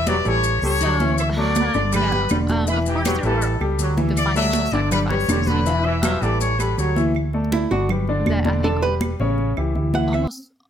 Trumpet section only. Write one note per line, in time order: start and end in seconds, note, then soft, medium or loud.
0.08 0.26 D5 loud
0.08 0.26 D6 medium
0.27 0.63 C#5 loud
0.27 0.63 C#6 medium
0.64 1.16 C#5 loud
0.64 1.16 C#6 medium
1.19 1.28 E5 medium
1.19 1.28 E6 medium
1.39 1.90 D5 loud
1.39 1.90 D6 medium
1.95 2.38 B4 loud
1.95 2.38 B5 medium
2.69 2.77 B4 medium
2.69 2.77 B5 medium
2.88 3.22 G4 medium
2.88 3.22 G5 medium
3.26 3.60 A4 medium
3.26 3.59 A5 medium
4.18 4.35 D5 loud
4.18 4.35 D6 medium
4.36 4.70 E5 loud
4.36 4.71 E6 loud
4.73 4.91 D5 loud
4.73 4.92 D6 medium
4.91 4.99 B4 loud
4.91 5.01 B5 medium
5.09 5.44 C#5 loud
5.09 5.45 C#6 medium
5.46 5.84 B4 loud
5.46 5.85 B5 medium
5.83 6.21 E5 loud
5.83 6.22 E6 medium
6.21 6.40 D5 medium
6.21 6.41 D6 medium
6.40 6.57 C#5 medium
6.40 6.58 C#6 medium
6.58 6.77 B4 medium
6.58 6.78 B5 medium
6.77 7.03 C#5 medium
6.77 7.04 C#6 medium